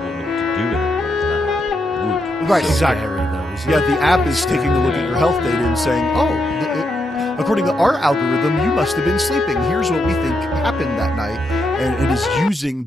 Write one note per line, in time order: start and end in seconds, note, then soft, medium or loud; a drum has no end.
0.00 1.09 C#2 medium
0.00 1.73 G#2 medium
0.00 0.51 C#3 medium
0.00 0.12 C#4 medium
0.11 tabla te medium
0.23 0.75 E4 medium
0.23 tabla tin medium
0.48 2.32 C#3 medium
0.48 tabla na soft
0.73 1.00 F#4 medium
0.73 tabla tin medium
0.73 tabla ge medium
0.99 1.47 G#4 medium
1.10 4.53 C#2 medium
1.22 tabla tin medium
1.22 tabla ge medium
1.47 1.74 G#4 medium
1.47 tabla na medium
1.59 tabla ke soft
1.72 2.69 G#2 medium
1.72 2.11 F#4 medium
1.72 tabla te medium
1.84 tabla te medium
1.96 tabla ke soft
2.08 2.47 E4 medium
2.08 tabla te medium
2.21 tabla te medium
2.32 3.31 C#3 soft
2.32 tabla te soft
2.45 2.72 D#4 medium
2.45 tabla ke medium
2.58 tabla te soft
2.69 5.15 G#2 medium
2.69 3.44 C#4 medium
2.69 tabla tin medium
2.69 tabla ge medium
3.18 tabla na medium
3.18 tabla ge medium
3.31 3.93 C#3 medium
3.43 tabla te medium
3.56 tabla ge soft
3.68 3.95 G#4 medium
3.68 tabla na medium
3.68 tabla ge medium
3.93 5.76 C#3 medium
3.93 4.18 F#4 medium
3.93 tabla te medium
4.05 tabla ge medium
4.17 4.42 E4 medium
4.17 tabla tin medium
4.17 tabla ge medium
4.41 4.65 F#4 medium
4.41 tabla na medium
4.54 7.00 C#2 medium
4.66 4.92 F#4 medium
4.66 tabla tin medium
4.66 tabla ge medium
4.90 5.16 E4 medium
5.14 7.61 G#2 medium
5.14 5.40 F#4 medium
5.14 tabla na medium
5.14 tabla ge medium
5.39 5.62 E4 medium
5.63 5.74 E4 medium
5.63 tabla na medium
5.63 tabla ge medium
5.74 6.37 C#3 medium
5.74 6.65 D#4 medium
5.88 tabla te medium
6.01 tabla ge medium
6.14 tabla tin medium
6.14 tabla ge medium
6.37 8.21 C#3 medium
6.37 tabla na medium
6.51 tabla ke medium
6.63 6.90 C#4 medium
6.63 tabla tin medium
6.88 7.12 B3 medium
6.88 tabla na medium
7.01 9.43 C#2 medium
7.12 7.35 B3 medium
7.12 tabla te medium
7.37 7.82 C#4 medium
7.37 tabla te medium
7.61 10.04 G#2 medium
7.61 tabla na medium
7.85 tabla ke medium
8.09 8.60 E4 medium
8.09 tabla tin medium
8.21 8.82 C#3 medium
8.33 tabla na medium
8.57 8.84 F#4 medium
8.57 tabla tin medium
8.57 tabla ge medium
8.82 10.64 C#3 medium
8.82 9.31 G#4 medium
8.82 tabla na medium
9.07 tabla tin medium
9.07 tabla ge medium
9.30 9.48 G#4 loud
9.30 tabla na medium
9.44 11.84 C#2 medium
9.49 9.58 G#4 medium
9.56 9.94 F#4 medium
9.56 tabla na medium
9.56 tabla ge medium
9.80 tabla ge soft
9.93 10.31 E4 medium
10.04 12.47 G#2 medium
10.04 tabla na medium
10.04 tabla ge medium
10.28 10.55 D#4 medium
10.28 tabla ge medium
10.52 11.26 C#4 medium
10.52 tabla tin loud
10.52 tabla ge medium
10.64 11.26 C#3 medium
11.01 tabla na medium
11.01 tabla ge medium
11.25 12.48 C#3 medium
11.25 tabla te medium
11.38 tabla ge soft
11.49 11.64 E4 medium
11.49 tabla na medium
11.49 tabla ge medium
11.63 11.76 F#4 medium
11.74 11.89 G#4 medium
11.74 tabla te medium
11.85 12.48 C#2 medium
11.85 11.98 F#4 medium
11.85 tabla ge medium
11.99 12.12 E4 medium
11.99 tabla tin medium
11.99 tabla ge medium
12.11 12.26 G#4 medium
12.23 12.38 B4 medium
12.23 tabla na medium
12.36 12.48 A#4 medium
12.36 tabla ke medium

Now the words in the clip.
won't know what to do with it, whereas that app would. Right, So- exactly. Scary though, isn't Yeah, it? the app That's is taking a scary. look at your health data yeah. and saying, oh, th- it, according to our algorithm, you must have been sleeping. Here's what we think happened that night, and it is using